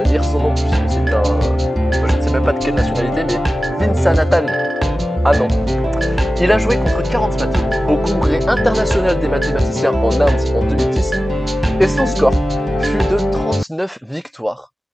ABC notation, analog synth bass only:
X:1
M:4/4
L:1/16
Q:1/4=88
K:Am
V:1 name="Analog synth bass" clef=bass
D,,8- D,, z D,,4 z D,,,- | D,,,4- D,,, z E,,3 z3 A,,, z D,, z | A,,,8 G,,,8- | G,,,8 z2 C,,4- C,, z |
G,,,8- G,,, z G,,,4 z G,, |]